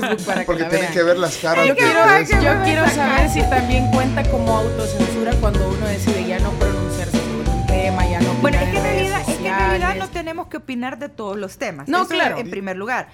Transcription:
0.18 closed hi-hat medium
0.72 closed hi-hat medium
1.25 closed hi-hat medium
1.79 closed hi-hat medium
2.32 2.98 A1 medium
2.32 3.14 A2 medium
2.32 2.67 C#4 loud
2.32 2.67 E4 medium
2.32 2.67 A4 medium
2.32 2.67 C#5 loud
2.32 kick loud
2.32 closed hi-hat loud
2.65 closed hi-hat medium
2.85 3.20 C#4 medium
2.85 3.20 E4 medium
2.85 3.20 A4 medium
2.85 3.21 C#5 medium
2.85 snare loud
2.85 closed hi-hat medium
3.18 3.28 B1 medium
3.18 3.40 G5 loud
3.18 kick medium
3.18 closed hi-hat medium
3.28 3.40 C#2 medium
3.39 3.68 E2 medium
3.39 3.74 C#4 medium
3.39 3.74 E4 medium
3.39 3.74 A4 medium
3.39 3.74 C#5 medium
3.39 3.95 F#5 medium
3.39 kick medium
3.39 closed hi-hat medium
3.56 snare soft
3.71 3.91 A2 loud
3.71 kick medium
3.71 closed hi-hat medium
3.92 4.22 A1 medium
3.92 4.28 C#4 medium
3.92 4.27 E4 medium
3.92 4.28 A4 medium
3.92 4.28 C#5 medium
3.92 4.18 E5 medium
3.92 snare loud
3.92 closed hi-hat medium
4.16 4.25 D5 medium
4.24 4.44 E1 medium
4.24 5.29 C#5 medium
4.24 kick medium
4.24 open hi-hat soft
4.46 5.13 F#1 loud
4.46 4.81 C#4 medium
4.46 4.81 F#4 medium
4.46 4.82 A#4 medium
4.46 4.82 C#5 medium
4.46 closed hi-hat loud
4.79 closed hi-hat medium
5.00 5.35 C#4 medium
5.00 5.36 F#4 medium
5.00 5.36 A#4 medium
5.00 5.36 C#5 medium
5.00 snare loud
5.00 closed hi-hat medium
5.32 5.42 A#1 medium
5.32 kick medium
5.32 closed hi-hat medium
5.43 5.53 B1 medium
5.43 kick medium
5.53 5.82 C#2 medium
5.53 5.88 C#4 medium
5.53 5.88 F#4 medium
5.53 5.88 A#4 medium
5.53 5.89 C#5 medium
5.53 kick medium
5.53 closed hi-hat medium
5.70 snare soft
5.86 6.20 F#2 medium
5.86 closed hi-hat medium
6.07 6.23 E5 medium
6.07 snare loud
6.07 closed hi-hat medium
6.23 6.39 A#4 medium
6.23 6.38 F#5 medium
6.39 6.49 F#1 medium
6.39 6.51 C#5 medium
6.39 6.50 A#5 medium
6.39 kick medium
6.39 snare soft
6.39 closed hi-hat medium
6.50 6.60 G1 medium
6.50 6.76 A#4 medium
6.50 6.75 F#5 medium
6.61 7.43 F#1 loud
6.61 6.96 D4 loud
6.61 6.96 F#4 loud
6.61 6.96 B4 medium
6.61 6.96 D5 loud
6.61 kick loud
6.61 closed hi-hat medium
6.93 closed hi-hat medium
7.14 7.49 D4 medium
7.14 7.49 F#4 medium
7.14 7.50 B4 medium
7.14 7.49 D5 medium
7.14 snare medium
7.14 closed hi-hat medium
7.46 7.65 B1 medium
7.46 7.69 G5 medium
7.46 kick medium
7.46 closed hi-hat medium
7.67 7.96 F#2 medium
7.67 8.02 D4 medium
7.67 8.02 F#4 medium
7.67 8.03 B4 medium
7.67 8.03 D5 medium
7.67 8.00 F#5 medium
7.67 kick medium
7.67 closed hi-hat medium
7.83 snare soft
7.97 8.19 F#2 medium
7.97 8.75 A5 medium
7.97 kick medium
7.97 closed hi-hat medium
8.20 8.49 B2 medium
8.20 8.56 D4 medium
8.20 8.56 F#4 medium
8.20 8.56 B4 medium
8.20 8.56 D5 medium
8.20 snare loud
8.20 closed hi-hat medium
8.53 8.72 F#1 medium
8.53 kick medium
8.53 snare soft
8.53 closed hi-hat medium
8.72 9.40 G1 loud
8.72 9.56 G2 medium
8.72 9.09 D4 medium
8.72 9.09 G4 medium
8.72 9.09 B4 medium
8.72 9.09 D5 loud
8.72 9.23 G5 medium
8.72 closed hi-hat loud
9.07 closed hi-hat medium
9.25 10.60 B5 medium
9.25 snare loud
9.25 closed hi-hat medium
9.29 9.63 D4 medium
9.29 9.63 G4 medium
9.29 9.63 B4 medium
9.29 9.63 D5 medium
9.60 9.69 A1 medium
9.60 kick loud
9.60 closed hi-hat medium
9.71 9.80 B1 medium
9.71 kick medium
9.80 10.16 D4 medium
9.80 10.16 G4 medium
9.80 10.16 B4 medium
9.80 10.16 D5 medium
9.80 kick medium
9.80 closed hi-hat medium
9.97 muted fingered electric bass stroke soft
9.97 snare soft
10.13 10.32 D2 medium
10.13 kick medium
10.13 closed hi-hat medium
10.35 10.62 G2 medium
10.35 10.69 D4 medium
10.35 10.69 G4 medium
10.35 10.69 B4 medium
10.35 10.69 D5 medium
10.35 snare medium
10.50 high tom medium
10.66 10.85 F#1 medium
10.66 mid tom medium
10.77 floor tom medium

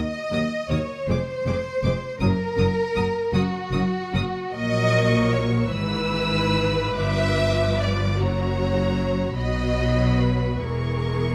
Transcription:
0.00 0.68 D#5 medium
0.31 0.39 D#2 medium
0.31 0.40 F#3 soft
0.31 0.40 A#4 soft
0.31 0.40 D#6 soft
0.69 0.77 D#2 medium
0.69 0.78 D#2 medium
0.69 0.78 F#3 soft
0.69 0.78 A#4 soft
0.69 1.08 C#5 medium
0.69 0.79 D#6 soft
1.08 1.17 F1 medium
1.08 1.16 F2 medium
1.08 1.17 G#3 medium
1.08 1.17 G#4 medium
1.08 2.21 C5 medium
1.08 1.18 D6 soft
1.46 1.56 F1 medium
1.46 1.54 F2 medium
1.46 1.55 G#3 soft
1.46 1.56 G#4 soft
1.46 1.55 D6 soft
1.83 1.92 F1 medium
1.83 1.91 F2 medium
1.83 1.93 G#3 soft
1.83 1.93 G#4 soft
1.83 1.92 D6 soft
2.20 2.30 F#1 medium
2.20 2.28 F#2 medium
2.20 2.30 F#3 medium
2.20 3.31 A#4 loud
2.20 2.30 A#4 medium
2.20 2.29 D#6 soft
2.57 2.67 F#1 medium
2.57 2.65 F#2 medium
2.57 2.67 F#3 soft
2.57 2.67 A#4 soft
2.57 2.66 D#6 soft
2.95 3.05 F#1 medium
2.95 3.03 F#2 medium
2.95 3.04 F#3 soft
2.95 3.04 A#4 medium
2.95 3.04 D#6 medium
3.34 3.42 F#1 medium
3.34 3.42 F#2 medium
3.34 3.42 F#3 medium
3.34 4.55 F#4 medium
3.34 3.42 A#4 medium
3.34 3.42 D#6 medium
3.72 3.81 F#1 medium
3.72 3.81 F#2 medium
3.72 3.81 F#3 soft
3.72 3.80 A#4 soft
3.72 3.80 D#6 soft
4.13 4.23 F#1 medium
4.13 4.21 F#2 medium
4.13 4.21 F#3 medium
4.13 4.21 A#4 medium
4.13 4.23 D#6 medium
4.53 5.68 A#1 medium
4.53 5.67 A#2 medium
4.53 5.67 F#3 medium
4.53 5.67 A#4 medium
4.53 5.31 D#5 loud
4.53 5.68 C#6 medium
5.32 5.71 C#5 medium
5.71 6.95 G#1 medium
5.71 6.95 G#2 medium
5.71 6.98 E3 medium
5.71 6.97 B4 medium
5.71 8.19 B4 medium
5.71 6.98 E6 medium
6.97 8.17 G1 medium
6.97 8.17 G2 medium
6.97 8.16 F3 medium
6.97 7.80 E5 loud
6.97 8.17 D6 medium
7.80 8.19 D5 medium
8.18 9.37 F#1 medium
8.18 9.38 F#2 medium
8.18 9.36 F#3 medium
8.18 9.36 F#4 medium
8.18 9.37 C#5 medium
8.18 9.37 A#5 medium
9.37 10.59 B1 medium
9.37 10.60 B2 medium
9.37 10.60 F#3 soft
9.37 10.60 F#4 medium
9.37 10.19 D#5 medium
9.37 10.60 B5 soft
10.20 10.63 B4 medium
10.63 11.35 E1 soft
10.63 11.35 E2 soft
10.63 11.35 E3 soft
10.63 11.35 G#4 soft
10.63 11.35 A#4 medium
10.63 11.35 C#6 medium

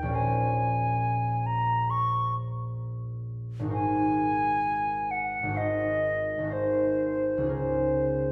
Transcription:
0.00 3.71 A#1 soft
0.00 0.12 D#2 soft
0.00 0.14 D#4 soft
0.00 3.14 F5 soft
0.00 0.17 G5 medium
0.05 3.73 C#4 soft
0.05 3.98 F4 soft
0.11 3.67 A#4 soft
0.11 3.69 C5 soft
0.15 1.48 G#5 medium
1.46 1.92 A#5 medium
1.90 2.35 C#6 medium
3.59 5.42 G#1 soft
3.59 5.44 D#4 soft
3.65 5.47 F#4 soft
3.65 5.51 A#4 soft
3.71 5.53 C5 soft
3.71 5.12 G#5 medium
5.11 5.59 F#5 soft
5.43 6.37 G#1 soft
5.43 6.41 D#4 soft
5.48 6.43 F#4 soft
5.48 6.46 A#4 soft
5.54 6.48 C5 soft
5.54 6.54 D#5 medium
6.38 7.50 G#1 soft
6.38 7.39 D#4 soft
6.45 7.53 F#4 soft
6.45 7.48 A#4 soft
6.50 7.55 C5 soft
6.50 7.51 C5 soft
7.38 8.31 C#2 soft
7.38 8.31 D#4 soft
7.43 8.31 F4 soft
7.43 8.31 G#4 soft
7.49 8.31 A#4 soft
7.49 8.31 C5 soft

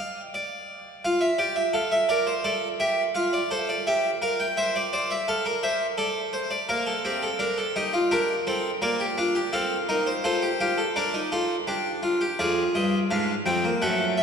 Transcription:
0.00 0.20 F5 medium
0.34 1.02 D5 medium
1.05 1.26 F4 medium
1.05 1.21 F5 medium
1.21 1.38 E5 medium
1.38 1.61 G4 medium
1.38 1.56 D5 medium
1.56 1.73 E5 medium
1.73 1.95 A4 medium
1.73 1.91 F5 medium
1.92 2.09 E5 medium
2.09 2.31 A#4 medium
2.09 2.26 D5 medium
2.27 2.44 C5 medium
2.44 2.66 A4 medium
2.44 2.66 D5 medium
2.80 3.02 G4 medium
2.80 3.02 E5 medium
3.15 3.37 F4 medium
3.15 3.32 F5 medium
3.33 3.50 D5 medium
3.51 3.73 A4 medium
3.51 3.68 C5 medium
3.69 3.86 D5 medium
3.87 4.09 G4 medium
3.87 4.09 E5 medium
4.22 4.44 A#4 medium
4.22 4.39 F5 medium
4.40 4.57 G5 medium
4.57 4.79 C5 medium
4.57 4.74 E5 medium
4.76 4.92 D5 medium
4.93 5.10 C5 medium
4.93 5.15 D5 medium
5.11 5.27 E5 medium
5.28 5.45 A4 medium
5.28 5.50 F5 medium
5.45 5.62 A#4 medium
5.63 5.85 C5 medium
5.63 5.85 E5 medium
5.98 6.66 A4 loud
5.98 6.20 D5 medium
6.33 6.50 C5 medium
6.51 6.68 D5 medium
6.69 6.91 A#3 medium
6.69 6.86 A#4 medium
6.69 8.07 F5 medium
6.87 7.04 A4 medium
7.05 7.27 C4 medium
7.05 7.22 G4 medium
7.23 7.40 A4 medium
7.39 7.62 D4 medium
7.39 7.57 A#4 medium
7.58 7.75 A4 medium
7.76 7.98 D#4 loud
7.76 7.93 G4 medium
7.93 8.11 F4 medium
8.11 8.33 D4 loud
8.11 8.33 G4 medium
8.11 8.80 A#4 medium
8.47 8.69 C4 medium
8.47 8.69 A4 medium
8.82 9.04 A#3 medium
8.82 8.99 A#4 medium
8.82 9.51 D5 medium
9.00 9.17 G4 medium
9.18 9.40 D4 medium
9.18 9.35 F4 medium
9.35 9.53 G4 medium
9.53 9.75 C4 medium
9.53 9.75 A4 medium
9.53 10.22 F5 medium
9.89 10.11 D#4 medium
9.89 10.06 A#4 medium
10.07 10.23 C5 medium
10.24 10.46 F4 medium
10.24 10.42 A4 medium
10.24 10.93 C5 medium
10.42 10.59 G4 medium
10.60 10.78 F4 medium
10.60 10.82 G4 medium
10.78 10.95 A4 medium
10.96 11.13 D4 medium
10.96 11.18 A#4 medium
10.96 12.35 D5 medium
11.14 11.31 D#4 medium
11.32 11.54 F4 medium
11.32 11.54 A4 medium
11.67 12.37 D4 medium
11.67 11.90 G4 medium
12.03 12.20 F4 medium
12.21 12.38 G4 medium
12.39 12.61 F2 medium
12.39 13.08 F4 medium
12.39 13.77 G#4 medium
12.39 12.61 D5 medium
12.75 12.97 G2 medium
12.75 12.97 D#5 medium
13.11 13.32 G#2 medium
13.11 13.32 D4 medium
13.11 13.32 F5 medium
13.46 13.68 F2 medium
13.46 13.63 C4 medium
13.46 13.68 G5 medium
13.64 13.81 A#3 medium
13.82 14.23 F#2 medium
13.82 14.23 A3 medium
13.82 14.23 A4 medium
13.82 14.03 F#5 medium
14.17 14.23 E5 medium

